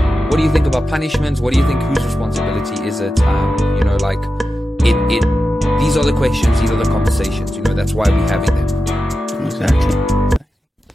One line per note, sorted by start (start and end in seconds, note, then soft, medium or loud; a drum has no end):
0.00 0.24 G1 medium
0.00 0.32 G3 medium
0.00 0.33 A3 medium
0.00 0.33 E4 medium
0.00 0.33 F#4 medium
0.00 0.30 D5 medium
0.31 0.97 G1 medium
0.31 1.54 E4 soft
0.31 1.55 F#4 soft
0.31 1.57 D5 medium
0.31 closed hi-hat soft
0.55 kick medium
0.55 cross-stick medium
0.73 closed hi-hat medium
1.14 1.46 F#1 medium
1.14 cross-stick medium
1.14 closed hi-hat soft
1.53 1.87 A1 medium
1.53 2.34 A3 medium
1.53 2.35 E4 medium
1.53 2.36 F#4 medium
1.53 2.37 D5 medium
1.53 kick medium
1.53 closed hi-hat medium
1.95 2.60 F#1 medium
1.95 cross-stick loud
1.95 closed hi-hat medium
2.35 3.18 A3 medium
2.35 3.17 E4 medium
2.35 3.18 F#4 medium
2.35 3.19 D5 medium
2.35 closed hi-hat medium
2.76 closed hi-hat medium
3.17 3.50 G1 loud
3.17 3.58 G3 medium
3.17 3.58 A3 medium
3.17 3.58 D4 medium
3.17 3.58 A4 medium
3.17 3.56 B4 medium
3.17 kick loud
3.17 closed hi-hat medium
3.57 4.40 G1 medium
3.57 4.80 D4 soft
3.57 4.81 A4 soft
3.57 4.79 B4 soft
3.57 closed hi-hat soft
3.81 kick medium
3.81 cross-stick medium
3.99 closed hi-hat medium
4.40 4.72 A1 medium
4.40 cross-stick medium
4.40 closed hi-hat soft
4.79 5.12 B1 medium
4.79 5.61 A3 medium
4.79 5.62 D4 medium
4.79 5.63 A4 medium
4.79 5.63 B4 medium
4.79 kick medium
4.79 closed hi-hat medium
5.21 5.53 A1 medium
5.21 kick medium
5.21 cross-stick loud
5.21 closed hi-hat medium
5.61 5.94 G1 medium
5.61 6.42 A3 medium
5.61 6.43 D4 medium
5.61 6.44 A4 medium
5.61 6.44 B4 medium
5.61 closed hi-hat medium
6.02 6.34 F#1 medium
6.02 closed hi-hat soft
6.41 6.75 G1 medium
6.41 8.09 G3 medium
6.41 8.05 A3 medium
6.41 8.05 E4 medium
6.41 kick loud
6.41 closed hi-hat medium
6.41 shaker medium
6.45 8.07 F#4 medium
6.45 8.09 D5 medium
6.67 shaker medium
6.83 7.48 G1 medium
6.83 closed hi-hat soft
6.83 shaker soft
7.06 kick medium
7.06 cross-stick medium
7.06 shaker medium
7.24 closed hi-hat medium
7.24 shaker medium
7.47 shaker soft
7.64 7.97 F#1 medium
7.64 cross-stick medium
7.64 closed hi-hat soft
7.64 shaker soft
7.87 shaker soft
8.05 8.38 A1 medium
8.05 8.85 A3 medium
8.05 8.86 E4 medium
8.05 8.86 F#4 medium
8.05 8.88 D5 medium
8.05 kick medium
8.05 closed hi-hat medium
8.05 shaker medium
8.28 shaker soft
8.47 9.12 F#1 medium
8.47 kick medium
8.47 cross-stick medium
8.47 closed hi-hat medium
8.47 shaker medium
8.69 shaker soft
8.86 9.69 A3 medium
8.86 9.68 E4 medium
8.86 9.68 F#4 medium
8.86 9.73 D5 medium
8.86 closed hi-hat medium
8.86 shaker medium
9.10 shaker soft
9.28 closed hi-hat soft
9.28 shaker soft
9.50 shaker soft
9.68 10.01 G1 loud
9.68 10.36 G3 medium
9.68 10.36 B3 medium
9.68 10.36 D4 medium
9.68 kick loud
9.68 closed hi-hat medium
9.68 shaker medium
9.72 10.36 A4 medium
9.72 10.36 B4 medium
9.91 shaker medium
10.09 10.36 G1 medium
10.09 closed hi-hat soft
10.09 shaker soft
10.31 kick medium
10.31 cross-stick medium
10.31 shaker medium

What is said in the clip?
what do you think about punishments? What do you think whose responsibility is it? Um you know like it it these are the questions these are the conversations you know that's why we're having them. Exactly.